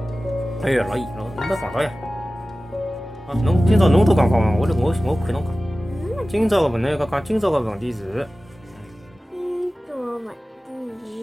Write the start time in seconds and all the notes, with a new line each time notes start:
Already playing: A#1 C#5 D#5 A#5 C#6
0.24 C#5
0.79 G#5
1.38 A#5 F6 A#6
1.44 C#7
2.03 G#5
2.72 C#5
3.33 A#1
3.44 F2
3.54 F3
3.66 G3
3.77 A#3
3.86 C#4